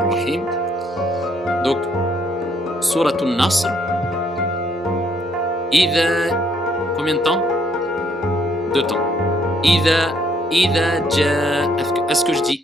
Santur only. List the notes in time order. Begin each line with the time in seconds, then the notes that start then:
Already playing: D#4 F4 C#5 D#5 F5 G#5
0.00 A#4
0.97 C#5
1.23 D#5
1.47 F5
1.71 G#4
1.94 A#4
2.66 D#5
2.90 C#5
3.14 C#5
3.39 D#5
3.63 F5
3.88 F5
4.13 D#5
4.38 F5
4.85 A#4
6.07 G#4
6.31 A#4
6.66 A#4
6.74 A#4
6.81 A#4
6.88 A#4
6.95 A#4
7.02 A#4
7.08 A#4
7.16 A#4
7.23 A#4
7.43 A#4
7.49 G#4
7.74 A#4
8.22 G#4
8.71 F3 A#4
8.78 G#3 A#3
8.85 C#4 D#4
8.91 F4 G#4
9.42 A#4
9.60 G#4
9.67 F4
10.63 G#4
10.71 G#4
10.78 G#4
10.85 G#4
10.91 G#4
10.99 G#4
11.05 C#5
11.11 A#4
11.60 F4
11.67 F4
11.74 F4
11.82 F4
11.90 F4
11.97 F4
12.35 G#4